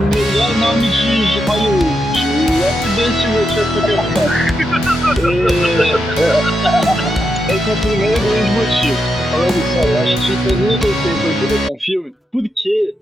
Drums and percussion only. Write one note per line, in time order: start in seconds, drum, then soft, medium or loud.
0.13 kick loud
0.13 crash loud
0.13 crash medium
0.80 crash medium
1.47 snare loud
1.47 crash medium
1.81 kick medium
2.15 crash medium
2.48 kick loud
2.48 crash loud
2.82 crash medium
3.48 crash medium
4.16 snare loud
4.16 crash medium
4.49 kick medium
4.83 crash medium
5.16 kick medium
5.16 snare soft
5.49 kick loud
5.49 crash medium
6.16 crash medium
6.83 snare loud
6.83 crash medium
7.16 kick medium
7.49 crash medium
7.83 kick medium
7.83 snare soft
8.16 kick loud
8.16 crash medium
8.83 crash medium
9.49 snare loud
9.49 crash medium
9.83 kick medium
10.16 crash medium
10.49 kick medium
10.83 kick loud
10.83 crash medium
11.49 crash medium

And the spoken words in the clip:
melhor nome de, de Hollywood. de O Resident Richard Packerberg. Esse é o primeiro grande motivo. Falando sério, eu acho que pra mim Doutor Estranho foi um puta bom filme, porque